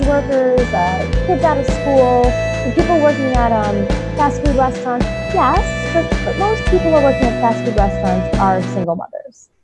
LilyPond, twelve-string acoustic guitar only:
\new Staff \with { instrumentName = "Twelve-string acoustic guitar" } { \time 4/4 \key a \minor \tempo 4 = 108 <a, e a c' e' b'>4 <a c' e' b'>4. <a c' e' b'>8 <a c' e' b'>8 <a c' e' b'>8 | <a, e a c' e' b'>4 <a c' e' b'>4. <a c' e' b'>8 <a c' e' b'>8 <a c' e' b'>8 | <b, e g d' e' b'>4 <g d' e' b'>4. <g d' e' b'>8 <g d' e' b'>8 <g d' e' b'>8 | <b, e g d' e' b'>4 <g d' e' b'>4. <g d' e' b'>8 <g d' e' b'>8 <g d' e' b'>8 | }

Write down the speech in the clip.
workers, uh, kids out of school, people working at um, fast food restaurants. Yes, but but most people who are working at fast food restaurants are single mothers.